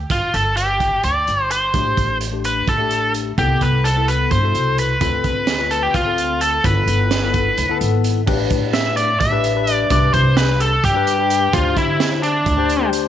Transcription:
0.10 upright bass G1, lead electric guitar F4, kick, closed hi-hat
0.34 upright bass G1, lead electric guitar A4, closed hi-hat
0.57 lead electric guitar G4, closed hi-hat
0.80 kick, closed hi-hat
1.03 upright bass D2, lead electric guitar D5, closed hi-hat
1.27 upright bass G1, closed hi-hat
1.51 lead electric guitar C5, closed hi-hat
1.73 upright bass A1, tine electric piano A3 D4 G4, kick, closed hi-hat
1.97 upright bass A1, kick, closed hi-hat
2.21 closed hi-hat
2.31 tine electric piano A3 D4 G4
2.44 lead electric guitar B4, closed hi-hat
2.67 upright bass A1, lead electric guitar A4, kick, closed hi-hat
2.78 tine electric piano A3 D4 G4
2.91 closed hi-hat
3.14 closed hi-hat
3.38 upright bass C2, tine electric piano B3 E4 A4, lead electric guitar G4, kick, closed hi-hat
3.61 upright bass C2, lead electric guitar B4, kick, closed hi-hat
3.84 lead electric guitar A4, closed hi-hat
3.96 tine electric piano B3 E4 A4
4.08 lead electric guitar B4, closed hi-hat
4.31 upright bass G2, lead electric guitar C5, kick, closed hi-hat
4.42 tine electric piano B2 E4 A4
4.55 upright bass C2, closed hi-hat
4.78 lead electric guitar B4, closed hi-hat
5.00 upright bass D2, tine electric piano C4 F4 A4, kick, closed hi-hat
5.24 upright bass D2, kick, closed hi-hat
5.47 snare, closed hi-hat
5.58 tine electric piano C4 F4 B4
5.71 lead electric guitar A4, closed hi-hat
5.83 lead electric guitar G4
5.94 upright bass D2, lead electric guitar F4, kick, closed hi-hat
6.05 tine electric piano C4 F4 A4
6.18 closed hi-hat
6.41 lead electric guitar A4, closed hi-hat
6.64 upright bass G1, tine electric piano B3 E4 A4, lead electric guitar B4, kick, closed hi-hat
6.87 upright bass G1, closed hi-hat
7.11 snare, closed hi-hat
7.22 tine electric piano B3 E4 A4
7.34 kick, closed hi-hat
7.58 upright bass D2, closed hi-hat
7.69 tine electric piano B3 E4 A4
7.81 upright bass G#1, closed hi-hat
8.04 closed hi-hat
8.26 upright bass A1, tine electric piano D4 G4 B4, kick, crash
8.50 upright bass A2, kick, closed hi-hat
8.73 lead electric guitar E5, snare, closed hi-hat
8.97 lead electric guitar D5, closed hi-hat
9.20 upright bass A1, lead electric guitar E5, kick, closed hi-hat
9.31 tine electric piano D4 G4 B4
9.44 closed hi-hat
9.55 tine electric piano D4 G4 B4
9.67 closed hi-hat
9.74 lead electric guitar D5
9.90 upright bass C2, tine electric piano D4 G4 B4, lead electric guitar D5, kick, closed hi-hat
10.14 upright bass C2, lead electric guitar C5, kick, closed hi-hat
10.37 lead electric guitar B4, snare, closed hi-hat
10.60 lead electric guitar A4, closed hi-hat
10.84 upright bass G2, lead electric guitar G4, kick, closed hi-hat
10.94 tine electric piano D4 G4 B4
11.07 closed hi-hat
11.18 tine electric piano D4 G4 B4
11.30 closed hi-hat
11.53 upright bass D2, tine electric piano D4 G4 C5, lead electric guitar F4, kick, closed hi-hat
11.77 upright bass D3, lead electric guitar E4, kick, closed hi-hat
12.00 snare, closed hi-hat
12.23 lead electric guitar D4, closed hi-hat
12.46 upright bass D2, kick, closed hi-hat
12.57 tine electric piano D4 G4 C5
12.69 closed hi-hat
12.80 tine electric piano D4 G4 C5
12.93 closed hi-hat

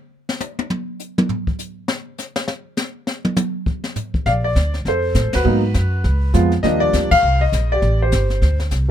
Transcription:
0.29 snare
0.40 hi-hat pedal, high tom
0.59 high tom
0.70 mid tom
1.00 hi-hat pedal
1.18 mid tom
1.29 floor tom
1.47 kick
1.59 hi-hat pedal
1.88 snare
2.18 snare, hi-hat pedal
2.36 snare
2.48 snare
2.77 snare, hi-hat pedal
3.07 snare
3.25 mid tom
3.36 hi-hat pedal, mid tom
3.66 kick
3.84 snare
3.96 floor tom, hi-hat pedal
4.14 kick
4.26 upright bass A#1, grand piano D5 F5, brush sweep, kick, snare
4.44 grand piano D5
4.55 upright bass D2, kick, snare, hi-hat pedal
4.74 snare
4.85 upright bass F2, grand piano A4 C5, brush sweep, kick, snare
5.14 upright bass A2, kick, snare, hi-hat pedal
5.25 upright bass F2
5.33 upright bass D2, grand piano F#4 B4, snare, ride
5.44 upright bass G#2, grand piano F#3 A#3 B3 D#4, brush sweep
5.74 upright bass F#2, kick, snare, hi-hat pedal
6.04 upright bass C#2, brush sweep, kick, snare
6.34 upright bass F2, grand piano F3 G#3 B3 F4, snare, hi-hat pedal
6.52 snare
6.63 upright bass D#2, grand piano F3 G3 A#3 D4 G4 D#5, brush sweep, kick, snare
6.80 grand piano D5
6.93 upright bass D2, kick, snare, hi-hat pedal
7.11 grand piano F5, muted upright bass stroke, kick, crash
7.23 upright bass C2, brush sweep
7.41 grand piano D#5
7.52 upright bass A#1, kick, snare, hi-hat pedal
7.72 grand piano G4 D5
7.82 upright bass A1, brush sweep, kick, snare
8.02 grand piano G4 C5
8.12 upright bass G1, kick, snare, hi-hat pedal
8.30 snare
8.42 upright bass D2, brush sweep, kick, snare
8.60 snare
8.71 upright bass C2, kick, snare, hi-hat pedal

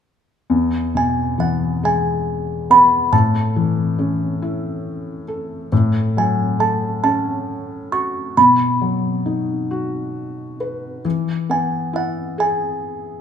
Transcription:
0.50 felt piano E2
0.95 felt piano B2, music box G#5
1.38 felt piano E3, music box F#5
1.83 felt piano G#3, music box G#5
2.70 felt piano B3, music box B5
3.12 felt piano A2, music box A5
3.56 felt piano E3
3.99 felt piano C#4
4.42 felt piano E4
5.28 felt piano A4
5.72 felt piano A2
6.17 felt piano F#3, music box G#5
6.59 felt piano A3, music box A5
7.04 felt piano C#4, music box A5
7.92 felt piano F#4, music box C#6
8.37 felt piano B2, music box B5
8.82 felt piano F#3
9.26 felt piano D#4
9.71 felt piano F#4
10.60 felt piano B4
11.05 felt piano E3
11.50 felt piano B3, music box G#5
11.93 felt piano E4, music box F#5
12.38 felt piano G#4, music box G#5

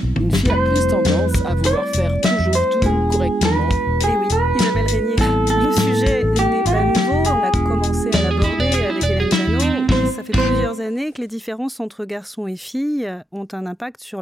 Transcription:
Already playing: tine electric piano G3 B3 C4 E4
0.03 fingered electric bass B1
0.16 fingered electric bass A1, high tom
0.32 fingered electric bass G1, snare
0.45 fingered electric bass F1, tine electric piano G3 A3 C4 E4, kick, closed hi-hat
0.50 clean electric guitar C5
0.75 closed hi-hat
1.05 fingered electric bass F2, snare, closed hi-hat
1.29 clean electric guitar B4
1.34 kick, closed hi-hat
1.50 fingered electric bass F1
1.64 clean electric guitar D5, closed hi-hat
1.93 fingered electric bass F1, closed hi-hat
2.23 clean electric guitar E5, muted fingered electric bass stroke, snare, closed hi-hat
2.39 fingered electric bass F2
2.53 clean electric guitar C5, closed hi-hat
2.82 fingered electric bass E1, tine electric piano G#3 B3 D4 F4, clean electric guitar G#4, kick, closed hi-hat
3.12 closed hi-hat
3.41 fingered electric bass E2, clean electric guitar B4, snare, closed hi-hat
3.71 kick, closed hi-hat
3.87 fingered electric bass E1
4.00 clean electric guitar G#4, closed hi-hat
4.30 fingered electric bass E1, clean electric guitar B4, closed hi-hat
4.59 muted fingered electric bass stroke, snare, closed hi-hat
4.75 fingered electric bass G#1
4.88 closed hi-hat
5.18 fingered electric bass A1, tine electric piano G3 B3 C4 E4, clean electric guitar A4, kick, closed hi-hat
5.47 clean electric guitar A4, closed hi-hat
5.76 fingered electric bass A2, snare, closed hi-hat
6.06 kick, closed hi-hat
6.23 fingered electric bass A1
6.36 clean electric guitar G4, closed hi-hat
6.66 fingered electric bass A1, clean electric guitar G4, closed hi-hat
6.95 muted fingered electric bass stroke, snare, closed hi-hat
7.12 fingered electric bass F1
7.25 clean electric guitar G#4, closed hi-hat
7.53 fingered electric bass E1, tine electric piano G#3 B3 D4 F4, kick, closed hi-hat
7.83 closed hi-hat
8.12 fingered electric bass E2, electric slide guitar D5, snare, closed hi-hat
8.31 electric slide guitar G#4
8.42 electric slide guitar E4, kick, closed hi-hat
8.59 fingered electric bass E1, electric slide guitar D5
8.72 electric slide guitar G#4, closed hi-hat
8.90 electric slide guitar E4
9.01 fingered electric bass E1, electric slide guitar D5, closed hi-hat
9.20 electric slide guitar G#4
9.31 electric slide guitar E4, muted fingered electric bass stroke, snare, closed hi-hat
9.47 fingered electric bass E2
9.60 electric slide guitar C4, closed hi-hat
9.89 fingered electric bass A1, tine electric piano G3 B3 C4 E4, electric slide guitar C4, clean electric guitar C5, kick, snare
10.33 fingered electric bass A1, tine electric piano G3 B3 C4 E4, electric slide guitar C4, kick, crash
10.38 clean electric guitar C5

